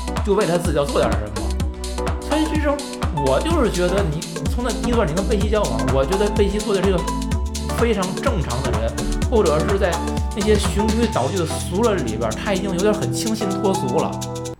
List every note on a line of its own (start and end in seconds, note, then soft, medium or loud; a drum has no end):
0.00 0.16 B1 loud
0.00 3.51 B3 medium
0.00 1.04 E5 medium
0.00 5.05 B5 medium
0.07 0.14 F#3 medium
0.07 0.14 B3 medium
0.07 0.14 D4 medium
0.07 0.14 B4 medium
0.07 snare soft
0.07 closed hi-hat medium
0.17 4.13 D5 medium
0.17 kick loud
0.17 snare loud
0.17 clap loud
0.17 closed hi-hat medium
0.17 closed hi-hat soft
0.23 4.54 F#4 medium
0.31 snare medium
0.41 closed hi-hat medium
0.41 open hi-hat loud
0.55 cross-stick medium
0.55 closed hi-hat medium
0.65 1.00 B1 medium
0.65 kick loud
0.65 closed hi-hat medium
0.65 closed hi-hat soft
0.79 snare soft
0.89 closed hi-hat medium
0.89 open hi-hat loud
1.03 1.35 B1 loud
1.03 snare soft
1.03 closed hi-hat medium
1.12 kick loud
1.12 snare loud
1.12 clap loud
1.12 closed hi-hat medium
1.12 closed hi-hat soft
1.26 closed hi-hat soft
1.36 1.58 C2 medium
1.36 cross-stick medium
1.36 closed hi-hat medium
1.36 open hi-hat loud
1.50 closed hi-hat medium
1.60 2.06 B1 loud
1.60 kick loud
1.60 closed hi-hat medium
1.60 closed hi-hat soft
1.74 snare soft
1.84 closed hi-hat medium
1.84 open hi-hat loud
1.98 3.49 F#3 medium
1.98 3.49 B3 medium
1.98 3.49 D4 medium
1.98 3.49 B4 medium
1.98 closed hi-hat medium
2.07 2.54 B1 loud
2.07 kick loud
2.07 clap loud
2.07 closed hi-hat medium
2.07 closed hi-hat soft
2.22 closed hi-hat medium
2.31 2.50 A5 medium
2.31 clap medium
2.31 open hi-hat loud
2.45 cross-stick medium
2.45 closed hi-hat medium
2.55 kick loud
2.55 closed hi-hat medium
2.55 closed hi-hat soft
2.69 snare soft
2.79 snare soft
2.79 closed hi-hat medium
2.79 open hi-hat loud
2.93 snare soft
2.93 closed hi-hat medium
3.03 3.49 B1 loud
3.03 kick loud
3.03 snare loud
3.03 clap loud
3.03 closed hi-hat medium
3.03 closed hi-hat soft
3.17 3.56 A5 medium
3.17 closed hi-hat soft
3.26 cross-stick medium
3.26 snare loud
3.26 closed hi-hat medium
3.26 open hi-hat loud
3.41 closed hi-hat soft
3.41 closed hi-hat medium
3.50 3.97 A1 loud
3.50 7.28 E3 medium
3.50 11.08 A3 medium
3.50 8.20 C4 medium
3.50 7.28 C4 medium
3.50 kick loud
3.50 closed hi-hat medium
3.50 closed hi-hat soft
3.50 maracas medium
3.64 maracas soft
3.74 closed hi-hat medium
3.74 open hi-hat loud
3.74 maracas medium
3.88 3.95 A3 medium
3.88 3.95 C4 medium
3.88 3.95 E4 medium
3.88 3.95 C5 medium
3.88 snare medium
3.88 closed hi-hat medium
3.88 maracas soft
3.98 12.67 A4 medium
3.98 kick loud
3.98 snare loud
3.98 clap loud
3.98 closed hi-hat medium
3.98 closed hi-hat soft
3.98 maracas soft
4.12 snare medium
4.12 maracas soft
4.17 8.85 E5 medium
4.22 closed hi-hat medium
4.22 open hi-hat loud
4.22 maracas medium
4.36 cross-stick medium
4.36 closed hi-hat medium
4.36 maracas soft
4.46 4.81 A1 medium
4.46 kick loud
4.46 closed hi-hat medium
4.46 closed hi-hat soft
4.46 maracas soft
4.60 snare soft
4.60 maracas soft
4.69 12.08 A5 medium
4.69 closed hi-hat medium
4.69 open hi-hat loud
4.69 maracas medium
4.83 5.16 A1 loud
4.83 snare soft
4.83 closed hi-hat medium
4.83 maracas soft
4.93 kick loud
4.93 snare loud
4.93 clap loud
4.93 closed hi-hat medium
4.93 closed hi-hat soft
4.93 maracas soft
5.07 closed hi-hat soft
5.07 maracas soft
5.17 5.39 B1 medium
5.17 cross-stick medium
5.17 closed hi-hat medium
5.17 open hi-hat loud
5.17 maracas medium
5.31 closed hi-hat medium
5.31 maracas soft
5.41 5.87 A1 loud
5.41 kick loud
5.41 closed hi-hat medium
5.41 maracas soft
5.55 snare soft
5.55 maracas soft
5.64 closed hi-hat medium
5.64 open hi-hat loud
5.64 maracas medium
5.79 7.30 A3 medium
5.79 7.30 C4 medium
5.79 7.30 E4 medium
5.79 7.30 C5 medium
5.79 closed hi-hat medium
5.79 maracas soft
5.89 6.35 A1 loud
5.89 kick loud
5.89 snare loud
5.89 clap loud
5.89 closed hi-hat medium
5.89 maracas soft
6.03 maracas soft
6.12 6.31 A5 medium
6.12 clap medium
6.12 closed hi-hat medium
6.12 open hi-hat loud
6.12 maracas medium
6.26 cross-stick medium
6.26 closed hi-hat medium
6.26 maracas soft
6.36 6.59 G1 loud
6.36 kick loud
6.36 closed hi-hat medium
6.36 closed hi-hat soft
6.36 maracas soft
6.50 snare soft
6.50 maracas soft
6.60 snare soft
6.60 closed hi-hat medium
6.60 open hi-hat loud
6.60 maracas medium
6.74 snare soft
6.74 closed hi-hat medium
6.74 maracas soft
6.84 7.30 A1 loud
6.84 kick loud
6.84 snare loud
6.84 clap loud
6.84 closed hi-hat medium
6.84 maracas medium
6.98 7.04 B5 medium
6.98 snare loud
6.98 closed hi-hat medium
6.98 maracas soft
7.08 7.17 B5 medium
7.08 cross-stick medium
7.08 closed hi-hat medium
7.08 open hi-hat loud
7.08 maracas medium
7.21 closed hi-hat soft
7.21 closed hi-hat medium
7.21 maracas soft
7.31 7.78 D2 loud
7.31 11.09 D3 medium
7.31 12.02 D4 medium
7.31 11.09 F#4 medium
7.31 kick loud
7.31 closed hi-hat medium
7.31 maracas medium
7.46 maracas soft
7.55 closed hi-hat medium
7.55 open hi-hat loud
7.55 maracas medium
7.69 7.76 A3 medium
7.69 7.76 D4 medium
7.69 7.76 F#4 medium
7.69 7.76 D5 medium
7.69 snare soft
7.69 closed hi-hat medium
7.69 maracas soft
7.79 kick loud
7.79 snare loud
7.79 clap loud
7.79 closed hi-hat medium
7.79 maracas soft
7.93 snare medium
7.93 maracas soft
8.03 closed hi-hat medium
8.03 open hi-hat loud
8.03 maracas medium
8.17 cross-stick medium
8.17 closed hi-hat medium
8.17 maracas soft
8.27 8.62 D2 loud
8.27 kick loud
8.27 closed hi-hat medium
8.27 maracas soft
8.41 snare soft
8.41 maracas soft
8.50 11.12 F#5 medium
8.50 closed hi-hat medium
8.50 open hi-hat loud
8.50 maracas medium
8.64 8.97 D2 loud
8.64 snare soft
8.64 closed hi-hat medium
8.64 maracas soft
8.74 kick loud
8.74 snare loud
8.74 clap loud
8.74 closed hi-hat medium
8.74 maracas soft
8.88 closed hi-hat soft
8.88 maracas soft
8.98 9.20 E1 medium
8.98 cross-stick medium
8.98 closed hi-hat medium
8.98 open hi-hat loud
8.98 maracas medium
9.12 closed hi-hat medium
9.12 maracas soft
9.22 9.68 D2 loud
9.22 kick loud
9.22 closed hi-hat medium
9.22 maracas medium
9.36 snare soft
9.36 maracas soft
9.46 closed hi-hat medium
9.46 open hi-hat loud
9.46 maracas medium
9.60 11.11 A3 medium
9.60 11.11 D4 medium
9.60 11.11 F#4 medium
9.60 11.11 D5 medium
9.60 closed hi-hat medium
9.60 maracas soft
9.69 10.16 D2 medium
9.69 kick loud
9.69 snare loud
9.69 clap loud
9.69 closed hi-hat medium
9.69 maracas medium
9.84 maracas soft
9.93 10.12 A5 medium
9.93 clap medium
9.93 closed hi-hat medium
9.93 open hi-hat loud
9.93 maracas medium
10.07 cross-stick medium
10.07 closed hi-hat medium
10.07 maracas soft
10.17 kick loud
10.17 closed hi-hat medium
10.17 high tom medium
10.17 maracas medium
10.31 closed hi-hat medium
10.31 maracas soft
10.41 10.63 D2 loud
10.41 open hi-hat loud
10.41 maracas medium
10.55 kick medium
10.55 cross-stick medium
10.55 snare medium
10.55 closed hi-hat medium
10.55 maracas soft
10.64 10.77 D2 loud
10.64 kick loud
10.64 clap loud
10.64 closed hi-hat medium
10.64 mid tom medium
10.64 maracas medium
10.79 11.11 D2 medium
10.79 11.12 A5 medium
10.79 maracas soft
10.88 cross-stick medium
10.88 snare medium
10.88 closed hi-hat medium
10.88 open hi-hat loud
10.88 maracas medium
11.02 snare medium
11.02 closed hi-hat soft
11.02 closed hi-hat medium
11.02 maracas soft
11.12 14.54 E2 medium
11.12 14.54 B2 medium
11.12 14.54 G3 medium
11.12 14.54 E4 medium
11.12 crash medium
11.12 sub drop medium
11.12 maracas soft
11.27 maracas soft
11.35 14.54 G5 medium
11.35 maracas medium
11.50 11.57 B3 medium
11.50 11.57 E4 medium
11.50 11.57 G4 medium
11.50 11.57 E5 medium
11.50 maracas soft
11.60 maracas soft
11.68 14.54 B4 medium
11.75 maracas soft
11.84 maracas medium
11.98 maracas soft
12.08 maracas soft
12.21 maracas soft
12.31 maracas medium
12.46 maracas soft
12.56 maracas soft
12.68 maracas soft
12.79 maracas medium
12.85 14.54 B5 medium
12.93 maracas soft
13.02 maracas soft
13.17 maracas soft
13.26 maracas medium
13.41 14.54 B3 medium
13.41 14.54 E4 medium
13.41 14.54 G4 medium
13.41 14.54 E5 medium
13.41 maracas soft
13.50 maracas medium
13.64 maracas soft
13.74 13.93 A5 medium
13.74 maracas medium
13.88 maracas soft
13.98 maracas soft
14.13 maracas soft
14.22 maracas medium
14.35 maracas soft
14.45 maracas medium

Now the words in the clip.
就为了他自己要做点什么。所以这种我就是觉得你你从那第一段你跟贝西交往，我觉得贝西做的这个非常正常的人，或者是在那些循规蹈矩的俗人里边，他已经有点很清新脱俗了。